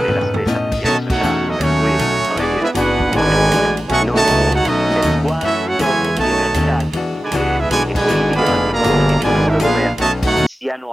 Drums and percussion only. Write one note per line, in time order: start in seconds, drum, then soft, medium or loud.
0.08 floor tom medium
0.21 floor tom medium
0.34 floor tom loud
0.47 snare medium
0.47 hi-hat pedal medium
0.72 kick medium
0.72 crash medium
1.10 kick loud
1.10 crash medium
1.23 hi-hat pedal medium
1.61 ride medium
1.99 hi-hat pedal medium
1.99 ride medium
2.24 ride medium
2.37 ride medium
2.75 hi-hat pedal medium
2.75 ride medium
3.00 kick medium
3.13 ride medium
3.52 hi-hat pedal medium
3.52 ride medium
3.77 ride medium
3.89 ride medium
4.15 snare medium
4.27 hi-hat pedal medium
4.27 ride medium
4.52 ride medium
4.65 ride medium
4.90 snare soft
5.02 hi-hat pedal medium
5.02 ride medium
5.28 ride medium
5.41 ride medium
5.79 hi-hat pedal medium
5.79 ride medium
6.04 ride medium
6.16 ride medium
6.54 hi-hat pedal medium
6.54 ride medium
6.80 ride medium
6.93 ride medium
7.32 hi-hat pedal medium
7.32 ride medium
7.71 ride medium
7.95 kick loud
7.95 crash medium
8.08 hi-hat pedal medium
8.33 ride medium
8.46 ride medium
8.84 hi-hat pedal medium
8.84 ride medium
9.09 ride medium
9.22 ride medium
9.60 hi-hat pedal medium
9.60 ride medium
9.98 ride medium
10.23 kick loud
10.23 crash medium
10.36 hi-hat pedal medium